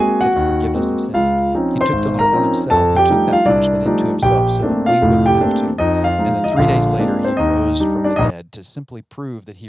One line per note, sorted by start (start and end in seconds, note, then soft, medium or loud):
0.00 0.24 G#3 soft
0.00 0.24 A#3 soft
0.00 0.24 C4 soft
0.00 0.21 F#4 soft
0.00 0.22 G#4 medium
0.00 0.23 G#5 medium
0.21 0.71 F#4 medium
0.21 0.70 F#5 medium
0.36 0.70 D#2 medium
0.75 1.03 G#3 soft
0.75 1.03 A#3 soft
0.75 1.02 C4 soft
0.75 1.03 F#4 medium
1.14 1.49 C#2 medium
1.14 1.51 F4 medium
1.14 1.51 F5 medium
1.54 1.82 F3 soft
1.54 1.82 C4 soft
1.54 1.82 C#4 soft
1.54 1.82 D#4 soft
1.81 2.17 C5 medium
1.81 2.17 C6 medium
1.93 2.27 G#1 medium
2.19 2.56 A#4 medium
2.19 2.55 A#5 medium
2.33 2.60 F3 soft
2.33 2.60 C4 soft
2.33 2.60 C#4 soft
2.33 2.60 D#4 soft
2.70 3.04 F2 medium
2.70 2.95 A4 medium
2.70 2.97 A5 medium
2.97 3.33 G4 medium
2.97 3.32 G5 medium
3.10 3.36 F3 soft
3.10 3.36 G3 soft
3.10 3.36 A3 soft
3.10 3.36 D4 soft
3.10 3.36 D#4 soft
3.33 3.46 F4 medium
3.33 3.45 F5 medium
3.46 3.80 C2 medium
3.46 3.85 D4 medium
3.46 4.06 D5 medium
3.85 4.12 F3 medium
3.85 4.12 G3 soft
3.85 4.12 A3 soft
3.85 4.13 D4 soft
3.85 4.13 D#4 medium
4.22 4.57 A#1 medium
4.22 4.60 G4 medium
4.22 4.59 G5 medium
4.62 4.89 A3 medium
4.62 4.90 A#3 soft
4.62 4.90 C4 soft
4.62 4.90 D4 medium
4.86 5.24 F4 medium
4.86 5.23 F5 medium
5.02 5.35 F1 medium
5.02 5.35 A2 medium
5.26 5.63 G4 medium
5.26 5.62 G5 medium
5.40 5.67 A3 soft
5.40 5.67 A#3 soft
5.40 5.68 C4 soft
5.40 5.67 D4 medium
5.78 6.13 F2 medium
5.78 6.03 D#4 medium
5.78 6.03 D#5 medium
6.04 6.42 F4 medium
6.04 6.45 F5 medium
6.19 6.46 F3 soft
6.19 6.46 G#3 soft
6.19 6.45 D#4 soft
6.44 6.53 D#4 soft
6.44 6.53 D#5 medium
6.52 6.57 E5 soft
6.56 6.93 A#1 medium
6.56 6.93 D3 medium
6.56 7.21 F4 medium
6.56 7.20 F5 medium
6.99 7.27 G#3 soft
6.99 7.27 A#3 soft
6.99 7.25 C4 soft
6.99 7.27 D4 soft
7.25 7.38 C4 soft
7.25 7.39 C5 medium
7.37 7.73 D#2 medium
7.37 7.75 D#4 medium
7.37 7.74 D#5 medium
7.80 8.06 G3 soft
7.80 8.05 D4 soft
7.80 8.06 D#4 medium
8.04 8.17 D4 medium
8.04 8.18 D5 medium
8.16 8.30 A#1 medium
8.16 8.25 D#4 medium
8.16 8.22 D#5 medium